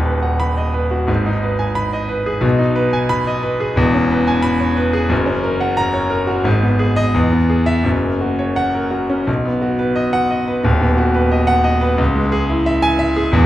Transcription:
Already playing: D#1 D#2 D#4
0.05 B4
0.23 F#5
0.40 B5
0.57 D#5
0.74 B4
0.91 F#4
1.07 G#1 G#2
1.26 D#4
1.43 B4
1.59 G#5
1.75 B5
1.93 D#5
2.09 B4
2.26 G#4
2.41 B1 B2
2.59 D#4
2.76 B4
2.93 G#5
3.09 B5
3.27 D#5
3.43 B4
3.60 G#4
3.76 E1 E2
3.94 C#4
4.11 B4
4.27 G#5
4.42 B5
4.60 C#5
4.77 B4
4.93 G#4
5.09 F#1 F#2
5.26 C#4
5.43 A#4
5.61 F#5
5.77 A#5
5.93 C#5
6.10 A#4
6.27 F#4
6.44 G#1 G#2
6.62 B3
6.79 G#4
6.96 D#5
7.14 E2
7.32 B3
7.50 G#4
7.66 E5
7.83 F#1 F#2
8.03 A#3
8.21 F#4
8.39 C#5
8.56 F#5
8.74 A#4
8.91 F#4
9.09 C#4
9.27 B1
9.45 B3
9.62 F#4
9.79 B4
9.96 D#5
10.13 F#5
10.30 D#5
10.48 B4
10.64 D#1 D#2
10.81 B3
10.97 F#4
11.15 B4
11.31 D#5
11.47 F#5
11.64 D#5
11.81 B4
11.98 C#2
12.15 G#3
12.32 G#4
12.50 E4
12.66 E5
12.82 G#5
12.99 E5
13.16 G#4
13.32 E1 E2

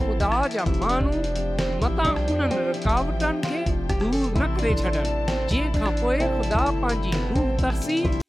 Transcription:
Already playing: A1 E3 C4 E4 A4 C5 A5
0.00 A4
0.20 A1 E4, kick, closed hi-hat
0.32 cross-stick
0.43 closed hi-hat
0.51 closed hi-hat
0.59 closed hi-hat
0.64 F1 F3 C4 E4 G4 G5, kick, closed hi-hat
0.68 G4
0.74 closed hi-hat
0.82 closed hi-hat
0.89 D4, closed hi-hat
1.01 F1, kick
1.12 closed hi-hat
1.24 closed hi-hat
1.33 F3 C4, closed hi-hat
1.38 G4
1.58 C4, snare, closed hi-hat
1.80 A1 F3 C4 E4, kick, closed hi-hat
1.84 G4
2.05 C2 D4, kick, closed hi-hat
2.16 cross-stick
2.28 F2, closed hi-hat
2.49 F3 C4, closed hi-hat
2.53 G4
2.74 E4, closed hi-hat
2.82 F1, kick, closed hi-hat
2.89 closed hi-hat
2.97 closed hi-hat
3.09 A1
3.18 F3 C4, closed hi-hat
3.22 G4
3.43 F4, snare, closed hi-hat
3.64 F1 F3 C4, kick, closed hi-hat
3.68 D4
3.89 F1 G4, kick, cross-stick, closed hi-hat
4.01 cross-stick
4.12 G1 A4, closed hi-hat, open hi-hat
4.24 F1, closed hi-hat
4.33 A1 C3 E3 A3 E4 A4 C5 A5 C6, kick, closed hi-hat
4.38 E4
4.59 D4, closed hi-hat
4.68 A1 C3 E3 A3, kick
4.72 E4
4.82 closed hi-hat
4.93 closed hi-hat
5.02 C3 E3 A3 A5, closed hi-hat
5.07 D4
5.28 C4, snare, closed hi-hat
5.51 A1 E4 B5, kick, closed hi-hat
5.74 A1 D4, kick, closed hi-hat
5.86 cross-stick
5.97 closed hi-hat
6.18 C3 E3 A3 C4 G5 A5, closed hi-hat
6.22 E4
6.43 E4, closed hi-hat
6.51 G1 C3 E3, kick, closed hi-hat
6.56 A3 E4, closed hi-hat
6.66 closed hi-hat
6.87 C3 E3 A3 B5, closed hi-hat
6.92 D4
7.12 B3, snare, closed hi-hat
7.33 A1 C3 E3 A3 C4 A5, kick, closed hi-hat
7.38 C4
7.59 A1 E4, kick, closed hi-hat
7.70 cross-stick
7.80 C3 E3 A3, closed hi-hat
7.84 D4
7.89 closed hi-hat
7.97 closed hi-hat
8.03 G1 C3 F3 G3 E4 D5 C6, kick, closed hi-hat
8.07 D4
8.12 closed hi-hat

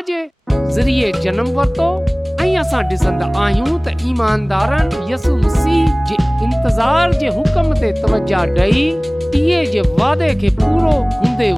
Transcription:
0.47 C#2 B3 C#4 E4, kick, closed hi-hat
0.51 G#4 C#5
0.69 closed hi-hat
0.81 kick, closed hi-hat
1.01 muted upright bass stroke, closed hi-hat
1.13 E2 B4, cross-stick, closed hi-hat
1.33 closed hi-hat
1.46 closed hi-hat
1.63 kick, closed hi-hat
1.75 D#2 C#5, closed hi-hat
2.07 kick, closed hi-hat
2.25 closed hi-hat
2.38 C#2 E5, cross-stick, closed hi-hat
2.71 F#5, closed hi-hat
2.91 closed hi-hat
3.00 C#2 B3 D#4 F4 F5, kick, closed hi-hat
3.04 G#4
3.22 closed hi-hat
3.34 cross-stick, closed hi-hat
3.53 muted upright bass stroke, kick, closed hi-hat
3.65 D#2, cross-stick, closed hi-hat
3.86 closed hi-hat
3.99 closed hi-hat
4.16 closed hi-hat
4.28 C#2, closed hi-hat
4.60 D#5 G#5, closed hi-hat
4.78 B4 F5, kick, closed hi-hat
4.91 F2 G#4 C#5, cross-stick, closed hi-hat
5.23 D2 F4 B4, closed hi-hat
5.43 D#4 G#4, kick, closed hi-hat
5.52 C#2 B3 C#4 E4, kick, closed hi-hat
5.56 G#4 G#5
5.74 closed hi-hat
5.87 kick, closed hi-hat
6.06 muted upright bass stroke, closed hi-hat
6.18 B1, snare
6.38 closed hi-hat
6.51 E5, closed hi-hat
6.68 kick, closed hi-hat
6.80 G#1 C#5, closed hi-hat
6.99 closed hi-hat
7.12 D#5, kick, closed hi-hat
7.31 closed hi-hat
7.45 F#1, snare
7.64 closed hi-hat
7.75 D2 C#5, closed hi-hat
7.96 closed hi-hat
8.05 C#2 B3 D#4 F4, kick, closed hi-hat
8.09 G#4
8.27 closed hi-hat
8.39 B4, closed hi-hat
8.58 muted upright bass stroke, kick, closed hi-hat
8.71 D#2 B4, snare
8.91 closed hi-hat
9.03 closed hi-hat
9.20 closed hi-hat
9.33 F2 B4, closed hi-hat
9.52 closed hi-hat
9.65 closed hi-hat
9.84 kick, closed hi-hat
9.98 F#2, snare
10.29 G1, closed hi-hat
10.48 kick, closed hi-hat
10.58 F#1 A3 C#4 E4 F#5, kick, closed hi-hat
10.62 G#4
10.79 closed hi-hat
10.91 kick, closed hi-hat
11.11 muted upright bass stroke, closed hi-hat
11.24 C#2, snare
11.44 closed hi-hat

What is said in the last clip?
जे ज़रिए जनमु वरितो ऐं असां ॾिसंदा आहियूं त ईमानदारनि यसु मसीह जे इंतज़ार जे हुकम ते तवजा ॾेई पीए जे वादे खे पूरो हूंदे